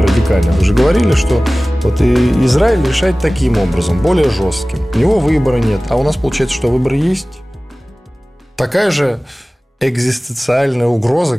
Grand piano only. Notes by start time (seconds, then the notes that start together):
Already playing: B3 D#4 E4 G#4
0.94 B3 D#4 E4 G#4
1.10 B3 D#4 E4 G#4
1.98 B3 D#4 E4 G#4
2.24 B3 D#4 E4 C#5
2.49 C#4 E4 F#4 A4
3.71 C#4 E4 F#4 A4
3.88 C#4 E4 F#4 A4
5.27 B3 D#4 F#4 G#4
6.49 B3 D#4 F#4 G#4
6.66 B3 D#4 F#4 G#4
7.53 B3 D#4 F#4 G#4
7.79 B3 D#4 F#4 C#5
8.04 B3 C#4 F#4 G#4
9.26 B3 C#4 F#4 G#4
9.43 B3 C#4 F#4 G#4
10.30 B3 C#4 F#4 G#4
10.57 B3 C#4 F#4 C#5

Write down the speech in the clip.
радикально. Вы же говорили, что вот и Израиль решает таким образом, более жестким. У него выбора нет. А у нас получается, что выбор есть. Такая же экзистенциальная угроза,